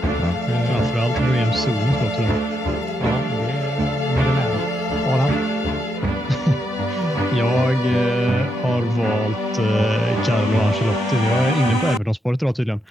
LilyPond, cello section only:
\new Staff \with { instrumentName = "Cello section" } { \clef bass \time 4/4 \key d \phrygian \tempo 4 = 80 d,8 r8 d,8 d,8 d,8 d,8 d,8 d,8 | d,8 r8 d,8 d,8 d,8 d,8 d,8 d,8 | g,8 r8 g,8 g,8 g,8 g,8 g,8 g,8 | g,8 r8 g,8 g,8 g,8 g,8 g,8 g,8 | }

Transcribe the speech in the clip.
Ja. Eh, Framförallt Graham Souness låter det Ja, det är med det nära. Adam? jag eh, har valt eh, Carlo Ancelotti. Jag är inne på Everton-spåret idag tydligen.